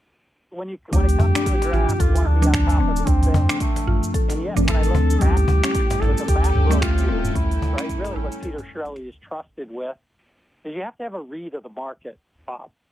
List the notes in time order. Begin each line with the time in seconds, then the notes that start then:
0.91 D2 F3 A3 C4 D4 G4, kick, open hi-hat, shaker
1.09 open hi-hat, shaker
1.19 F2, cajon bass, mid tom
1.35 D4, finger snap, cajon slap, open hi-hat, shaker
1.46 kick, open hi-hat, shaker
1.62 cajon slap, open hi-hat, shaker
1.73 A1 F4, cajon slap
1.89 mid tom, shaker
2.00 D2 F4 A4, kick, open hi-hat, shaker
2.16 open hi-hat, shaker
2.26 D2 D4
2.41 F3 A3 C4 D4, cajon slap, open hi-hat, shaker
2.53 D4, finger snap, kick, mid tom, open hi-hat, shaker
2.69 open hi-hat, shaker
2.80 D1 C4
2.96 shaker
3.05 D2 F3 A3 C4 D4, kick, open hi-hat, shaker
3.10 D4
3.23 mid tom, open hi-hat, shaker
3.34 F2, cajon bass
3.49 D4, finger snap, cajon slap, open hi-hat, shaker
3.60 A3, kick, open hi-hat, shaker
3.76 cajon slap, open hi-hat, shaker
3.87 A1 F4, mid tom
4.03 shaker
4.14 A4, kick, open hi-hat, shaker
4.30 cajon slap, open hi-hat, shaker
4.55 A1 F3 A3 C4 D4, mid tom, open hi-hat, shaker
4.59 D4
4.68 A4, finger snap, kick, open hi-hat, shaker
4.83 open hi-hat, shaker
4.94 D2 C4, cajon bass
5.11 shaker
5.19 D2 G3 A3 C#4 G4 A4 G5, kick, mid tom, open hi-hat, shaker
5.23 E4
5.37 open hi-hat, shaker
5.48 D2, cajon bass
5.64 C#4, finger snap, cajon slap, open hi-hat, shaker
5.75 kick, open hi-hat, shaker
5.90 cajon slap, mid tom, open hi-hat, shaker
6.02 A1 E4 A4, cajon slap
6.18 shaker
6.28 D2 G4 A4, kick, open hi-hat, shaker
6.44 open hi-hat, shaker
6.55 D2, mid tom
6.69 G3 A3 C#4 E5, cajon slap, open hi-hat, shaker
6.82 F4, finger snap, kick, open hi-hat, shaker
6.98 open hi-hat, shaker
7.08 D1 C4
7.25 mid tom, shaker
7.33 D2 G3 A3 C#4 E4, kick, open hi-hat, shaker
7.37 E4
7.51 open hi-hat, shaker
7.62 D2, cajon bass
7.78 C#4, finger snap, cajon slap, open hi-hat, shaker
7.89 kick, mid tom, open hi-hat, shaker
8.04 cajon slap, open hi-hat, shaker
8.15 A1 C#4 E4
8.32 shaker
8.43 A4, kick, open hi-hat, shaker
8.58 cajon slap, mid tom, open hi-hat, shaker
8.84 A1 G3 A3 C#4 E4, open hi-hat, shaker
8.96 finger snap, kick, open hi-hat, shaker
9.12 D2, open hi-hat, shaker
9.22 G2 G3 A3 C4 C#4 E4, cajon bass, mid tom
9.38 D2, shaker